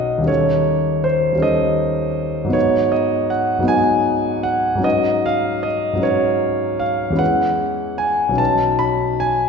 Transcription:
Already playing: B1 F#3 C#4 D#4 B4 D#5 F5 F#5
0.18 D#2 G3
0.22 C#4 D#4
0.27 A4 C#5
1.04 C5
1.33 D#2 G3
1.37 C#4 D#4
1.41 A4 D#5
2.44 G#2 F#3
2.49 B3 D#4 B4
2.53 C#5
2.92 D#5
3.30 F#5
3.59 G#2 F#3 B3
3.65 D#4 B4 G#5
4.43 F#5
4.75 G#2 F#3
4.79 C#4 D#4 B4
4.84 D#5
5.26 F5
5.63 D#5
5.93 G#2 F#3
5.98 C#4 D#4
6.02 B4 C#5
6.79 F5
7.10 E2 G#3
7.14 C#4 E4 B4
7.19 F#5
7.98 G#5
8.29 B1 F#3
8.33 C#4 D#4
8.37 B4 A5
8.79 B5
9.20 G#5

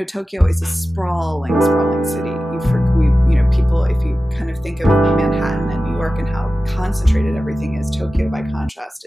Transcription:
0.40 E2
1.49 E3 A3
1.54 D4 G4
1.60 B4
2.64 B1
4.84 G1 E3 A3 D4 G4
4.89 B4
7.05 D2
8.15 D2

